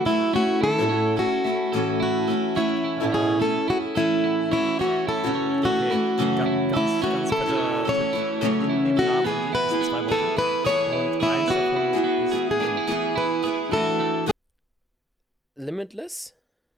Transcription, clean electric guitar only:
Already playing: F#3 A3 E4
0.06 A4
0.34 C#4
0.61 E4
0.89 C#4
1.17 A4
1.45 E4
1.72 A4
2.00 E4
2.28 A4
2.56 C#4
2.84 E4
3.12 C#4
3.40 A4
3.68 E4
3.95 A4
4.24 E4
4.52 C#4
4.79 C#4
5.07 E4
5.35 C#4
5.63 A4
5.91 E4
6.19 A4
6.46 E4
6.74 A4
7.02 C#4
7.30 E4
7.57 C#4
7.85 A4
8.13 E4
8.41 A4
8.69 E4
8.97 A4
9.24 B3
9.53 E4
9.81 B3
10.09 G#4
10.37 E4
10.65 G#4
10.93 E4
11.20 G#4
11.48 B3
11.76 E4
12.04 B3
12.32 G#4
12.60 D4
12.77 E4
12.88 G#4
13.16 E4
13.44 G#4
13.72 E3
14.00 A3
14.28 F#4

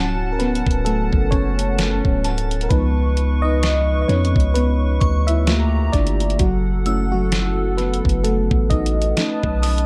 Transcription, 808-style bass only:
Already playing: D1
0.66 D1
1.13 F#1
2.05 D1
2.71 C#2
4.09 F2
4.36 C#2
5.01 D2
5.94 G1
6.40 F#1
8.05 F#1
8.51 A1
9.44 B1

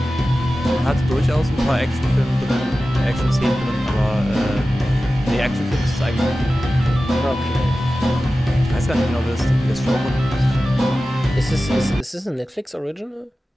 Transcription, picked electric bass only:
Already playing: E2
0.18 E1
0.41 E1
0.64 E1
0.89 E1
1.12 E1
1.34 E1
1.56 E1
1.80 E2
2.03 C2
2.27 C2
2.49 C2
2.72 C2
2.95 C2
3.18 C2
3.42 C2
3.65 A1
3.88 G1
4.11 G1
4.34 G1
4.58 G1
4.80 G1
5.03 G1
5.25 G1
5.49 G2
5.72 E1
5.95 E1
6.18 E1
6.40 E1
6.63 E1
6.86 E1
7.09 E1
7.32 E2
7.55 E1
7.78 E1
8.01 E1
8.24 E1
8.47 E1
8.70 E1
8.93 E1
9.15 E2
9.39 C2
9.61 C2
9.84 C2
10.08 C2
10.31 C2
10.54 C2
10.79 C2
11.00 C3
11.24 G1
11.46 G1
11.69 G1
11.92 G1

